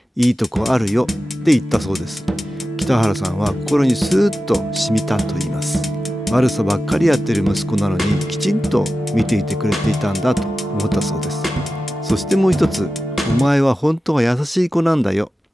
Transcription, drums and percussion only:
0.23 closed hi-hat
0.44 closed hi-hat
0.56 high conga
0.66 closed hi-hat
0.87 closed hi-hat
1.08 closed hi-hat, high conga
1.31 closed hi-hat
1.52 closed hi-hat
1.74 closed hi-hat, high conga
1.95 closed hi-hat
2.17 closed hi-hat
2.28 high conga
2.39 closed hi-hat
2.60 closed hi-hat
2.81 closed hi-hat, high conga
3.03 closed hi-hat
3.25 closed hi-hat
3.46 closed hi-hat, high conga
3.68 closed hi-hat
3.90 closed hi-hat
4.02 high conga
4.11 closed hi-hat
4.33 closed hi-hat
4.54 closed hi-hat, high conga
4.76 closed hi-hat
4.98 closed hi-hat
5.19 closed hi-hat, high conga
5.41 closed hi-hat
5.62 closed hi-hat
5.75 high conga
5.84 closed hi-hat
6.05 closed hi-hat
6.27 closed hi-hat, high conga
6.49 closed hi-hat
6.70 closed hi-hat
6.91 closed hi-hat, high conga
7.13 closed hi-hat
7.35 closed hi-hat
7.46 high conga
7.57 closed hi-hat
7.78 closed hi-hat
7.99 snare, closed hi-hat, high conga
8.11 low conga
8.21 closed hi-hat
8.43 closed hi-hat
8.64 closed hi-hat, high conga
8.86 closed hi-hat
9.07 closed hi-hat
9.19 high conga
9.29 closed hi-hat
9.50 closed hi-hat
9.72 snare, closed hi-hat, high conga
9.84 low conga
9.94 closed hi-hat
10.15 closed hi-hat
10.37 closed hi-hat, high conga
10.58 closed hi-hat
10.80 closed hi-hat
10.92 high conga
11.01 closed hi-hat
11.23 closed hi-hat
11.44 snare, closed hi-hat, high conga
11.56 low conga
11.66 closed hi-hat
11.88 closed hi-hat
12.10 closed hi-hat, high conga
12.31 closed hi-hat
12.52 closed hi-hat, low conga
12.64 high conga
12.74 closed hi-hat
12.96 closed hi-hat
13.18 snare, closed hi-hat, high conga
13.30 low conga
13.39 closed hi-hat

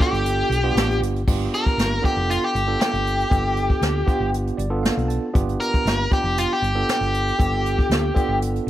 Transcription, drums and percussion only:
0.00 kick, closed hi-hat
0.14 closed hi-hat
0.26 closed hi-hat
0.52 closed hi-hat
0.77 snare, closed hi-hat
0.91 closed hi-hat
1.03 closed hi-hat
1.16 closed hi-hat
1.28 kick, crash
1.41 closed hi-hat
1.54 closed hi-hat
1.66 kick, closed hi-hat
1.79 snare, closed hi-hat
2.04 kick, closed hi-hat
2.31 closed hi-hat
2.56 closed hi-hat
2.81 snare, closed hi-hat
2.94 closed hi-hat
3.07 closed hi-hat
3.20 closed hi-hat
3.31 kick, closed hi-hat
3.57 closed hi-hat
3.70 kick
3.82 snare, closed hi-hat
4.08 kick, closed hi-hat
4.34 closed hi-hat
4.47 closed hi-hat
4.59 closed hi-hat
4.85 snare, closed hi-hat
4.98 closed hi-hat
5.10 closed hi-hat
5.35 kick, closed hi-hat
5.49 closed hi-hat
5.61 closed hi-hat
5.74 kick, closed hi-hat
5.87 snare, closed hi-hat
6.12 kick, closed hi-hat
6.37 closed hi-hat
6.63 closed hi-hat
6.89 snare, closed hi-hat
7.02 closed hi-hat
7.14 closed hi-hat
7.28 closed hi-hat
7.40 kick, closed hi-hat
7.66 closed hi-hat
7.79 kick
7.91 snare, closed hi-hat
8.16 kick, closed hi-hat
8.42 closed hi-hat
8.55 closed hi-hat

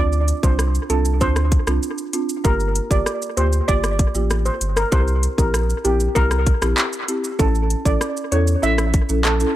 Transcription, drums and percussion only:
0.13 shaker
0.28 closed hi-hat, shaker
0.43 kick, shaker
0.59 cross-stick, shaker
0.75 shaker
0.90 closed hi-hat, shaker
1.05 shaker
1.21 kick, shaker
1.36 cross-stick, shaker
1.52 kick, closed hi-hat, shaker
1.67 cross-stick, shaker
1.83 shaker
1.98 shaker
2.13 closed hi-hat, shaker
2.29 shaker
2.45 kick, shaker
2.60 shaker
2.75 closed hi-hat, shaker
2.91 kick, shaker
3.06 cross-stick, shaker
3.22 shaker
3.37 closed hi-hat, shaker
3.53 shaker
3.68 kick, shaker
3.84 cross-stick, shaker
3.99 kick, closed hi-hat, shaker
4.15 shaker
4.30 cross-stick, shaker
4.46 shaker
4.61 closed hi-hat, shaker
4.77 cross-stick, shaker
4.92 kick, shaker
5.08 shaker
5.23 closed hi-hat, shaker
5.38 kick, shaker
5.54 cross-stick, shaker
5.70 shaker
5.85 closed hi-hat, shaker
6.00 shaker
6.16 kick, shaker
6.31 cross-stick, shaker
6.46 kick, closed hi-hat, shaker
6.62 cross-stick, shaker
6.77 clap, shaker
6.93 shaker
7.08 closed hi-hat, shaker
7.24 shaker
7.39 kick, shaker
7.55 shaker
7.70 closed hi-hat, shaker
7.85 kick, shaker
8.01 cross-stick, shaker
8.17 shaker
8.32 closed hi-hat, shaker
8.47 shaker
8.63 shaker
8.78 cross-stick, shaker
8.94 kick, closed hi-hat, shaker
9.09 shaker
9.25 cross-stick, clap, shaker
9.40 shaker

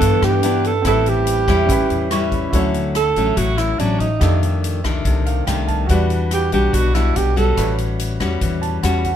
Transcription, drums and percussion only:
0.01 kick, closed hi-hat
0.22 cross-stick, closed hi-hat
0.43 closed hi-hat
0.64 closed hi-hat
0.85 kick, cross-stick, closed hi-hat
1.06 closed hi-hat
1.27 closed hi-hat
1.48 kick, cross-stick, closed hi-hat
1.69 kick, closed hi-hat
1.90 closed hi-hat
2.11 cross-stick, closed hi-hat
2.32 kick, closed hi-hat
2.53 kick, closed hi-hat
2.74 closed hi-hat
2.95 cross-stick, closed hi-hat
3.16 kick, closed hi-hat
3.37 kick, closed hi-hat
3.58 cross-stick, closed hi-hat
3.79 closed hi-hat
4.00 kick, closed hi-hat
4.21 kick, cross-stick, closed hi-hat
4.43 closed hi-hat
4.64 closed hi-hat
4.84 kick, cross-stick, closed hi-hat
5.05 kick, closed hi-hat
5.26 closed hi-hat
5.47 cross-stick, closed hi-hat
5.68 kick, closed hi-hat
5.89 kick, closed hi-hat
6.10 closed hi-hat
6.31 cross-stick, closed hi-hat
6.52 kick, closed hi-hat
6.73 kick, closed hi-hat
6.95 cross-stick, closed hi-hat
7.16 closed hi-hat
7.37 kick, closed hi-hat
7.57 kick, cross-stick, closed hi-hat
7.78 closed hi-hat
7.99 closed hi-hat
8.20 kick, cross-stick, closed hi-hat
8.41 kick, closed hi-hat
8.63 closed hi-hat
8.83 cross-stick, closed hi-hat
9.04 kick, closed hi-hat

